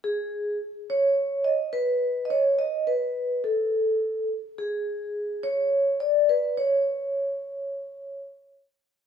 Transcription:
\new Staff \with { instrumentName = "Vibraphone" } { \time 4/4 \key gis \phrygian \tempo 4 = 106 gis'4 r8 cis''4 dis''8 b'8.~ b'32 dis''32 | cis''8 dis''8 b'4 a'4. r8 | gis'4. cis''4 d''8 b'8 cis''8~ | cis''2. r4 | }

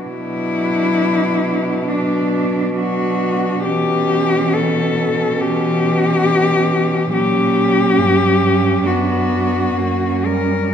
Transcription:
<<
  \new Staff \with { instrumentName = "Cello" } { \time 4/4 \key b \minor \tempo 4 = 68 e'2 d'4 fis'4 | g'4 a'4 g'2 | g'2 fis'4. ais'8 | }
  \new Staff \with { instrumentName = "Cello" } { \time 4/4 \key b \minor d'2 d'4 d'4 | cis'2 cis'2 | cis'2 d'4 cis'4 | }
  \new Staff \with { instrumentName = "Cello" } { \clef bass \time 4/4 \key b \minor fis2 fis4 fis4 | e2 e2 | fis2 b4 ais8 g8 | }
  \new Staff \with { instrumentName = "Cello" } { \clef bass \time 4/4 \key b \minor b,1 | b,1 | ais,4 g,4 fis,4 fis,4 | }
>>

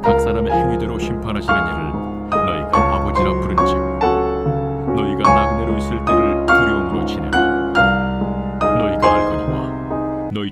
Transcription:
\new Staff \with { instrumentName = "Grand piano" } { \time 12/8 \key des \major \tempo 4. = 47 << { <bes' f'' bes''>8 <aes' f'' aes''>4 <f'' des''' f'''>4 <ees'' ees'''>8 <des'' a'' des'''>8 <c'' c'''>8 <des'' des'''>8 <a' ges'' a''>4. | <des'' aes'' des'''>4 <ees'' ees'''>8 <f'' des''' f'''>4 <ges'' ges'''>8 <f'' f'''>4 <ees'' ees'''>8 <c'' aes'' c'''>4. | } \\ { des,8 f8 <aes aes'>8 <aes aes'>8 aes,8 <aes aes'>8 des,8 ges8 <des' ges'>8 <des' ges'>8 des8 <des' ges'>8 | des,8 aes8 <des' f'>8 <des' f'>8 aes,8 <des' f'>8 c,8 aes8 <ees' aes'>8 <ees' aes'>8 c8 <ees' aes'>8 | } >> }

